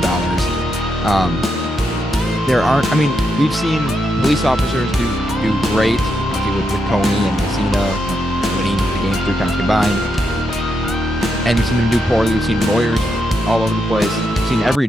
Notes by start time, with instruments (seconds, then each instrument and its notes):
Already playing: lead electric guitar A#4
0.02 fingered electric bass D#1, distorted electric guitar D#2 A#2 D#3, snare, clap, closed hi-hat
0.36 fingered electric bass D#1, distorted electric guitar D#2 A#2 D#3, lead electric guitar D#5, kick, closed hi-hat
0.72 fingered electric bass D#1, distorted electric guitar D#2 A#2 D#3, closed hi-hat
1.08 fingered electric bass D#1, closed hi-hat
1.43 fingered electric bass D#2, distorted electric guitar D#2 A#2 D#3, snare, clap, closed hi-hat
1.78 fingered electric bass A#1, distorted electric guitar D#2 A#2 D#3, kick, closed hi-hat
2.13 fingered electric bass A1, distorted electric guitar A2 E3 A3, lead electric guitar C5, kick, closed hi-hat
2.48 fingered electric bass A1, closed hi-hat
2.82 fingered electric bass A1, distorted electric guitar A2 E3 A3, snare, clap, closed hi-hat
3.17 fingered electric bass A1, distorted electric guitar A2 E3 A3, kick, closed hi-hat
3.51 fingered electric bass A1, distorted electric guitar A2 E3 A3, lead electric guitar E5, closed hi-hat
3.87 fingered electric bass A1, lead electric guitar E5, closed hi-hat
4.23 fingered electric bass E1, distorted electric guitar A2 E3 A3, snare, clap, closed hi-hat
4.58 fingered electric bass B1, distorted electric guitar A2 E3 A3, kick, closed hi-hat
4.93 fingered electric bass C1, distorted electric guitar C2 G2 C3, lead electric guitar D5, kick, closed hi-hat
5.28 fingered electric bass C1, lead electric guitar C5, closed hi-hat
5.63 fingered electric bass C1, distorted electric guitar C2 G2 C3, snare, clap, closed hi-hat
5.98 fingered electric bass C1, distorted electric guitar C2 G2 C3, kick, closed hi-hat
6.33 fingered electric bass C1, distorted electric guitar C2 G2 C3, electric slide guitar G5, closed hi-hat
6.54 electric slide guitar A#5
6.68 fingered electric bass C1, electric slide guitar G5, snare, closed hi-hat
6.89 electric slide guitar F5
7.04 distorted electric guitar C2 G2 C3, fingered electric bass C2, electric slide guitar G5, snare, clap, closed hi-hat
7.38 fingered electric bass G1, distorted electric guitar C2 G2 C3, electric slide guitar A5, kick, closed hi-hat
7.72 fingered electric bass F1, distorted electric guitar F2 C3 F3, lead electric guitar C5, kick, crash
8.08 fingered electric bass F1, closed hi-hat
8.43 fingered electric bass F1, distorted electric guitar F2 C3 F3, snare, clap, closed hi-hat
8.78 fingered electric bass F1, distorted electric guitar F2 C3 F3, kick, closed hi-hat
9.12 fingered electric bass F1, distorted electric guitar F2 C3 F3, lead electric guitar F5, closed hi-hat
9.46 fingered electric bass F1, lead electric guitar F5, closed hi-hat
9.82 fingered electric bass C1, distorted electric guitar F2 C3 F3, snare, clap, closed hi-hat
10.17 fingered electric bass D#1, distorted electric guitar D#2 A#2 D#3, kick, closed hi-hat
10.50 distorted electric guitar D#2 A#2 D#3, lead electric guitar D#5, closed hi-hat
10.54 fingered electric bass D#1
10.84 lead electric guitar G5, closed hi-hat
10.88 fingered electric bass D#1
11.22 fingered electric bass D#1, distorted electric guitar D#2 A#2 D#3, snare, clap, closed hi-hat
11.57 fingered electric bass D#1, distorted electric guitar D#2 A#2 D#3, kick, closed hi-hat
11.92 fingered electric bass D#1, distorted electric guitar D#2 A#2 D#3, closed hi-hat
12.27 fingered electric bass D#1, closed hi-hat
12.62 distorted electric guitar D#2 A#2 D#3, fingered electric bass D#2, snare, clap, closed hi-hat
12.93 fingered electric bass D#1, distorted electric guitar D#2 A#2 D#3, lead electric guitar C5, kick
12.97 closed hi-hat
13.31 fingered electric bass A1, distorted electric guitar A2 E3 A3, kick, closed hi-hat
13.66 fingered electric bass A1, closed hi-hat
13.96 lead electric guitar E5
14.01 fingered electric bass A1, distorted electric guitar A2 E3 A3, snare, clap, closed hi-hat
14.36 fingered electric bass A1, distorted electric guitar A2 E3 A3, kick, closed hi-hat
14.65 distorted electric guitar A2, lead electric guitar D5
14.70 fingered electric bass A1, distorted electric guitar E3 A3, closed hi-hat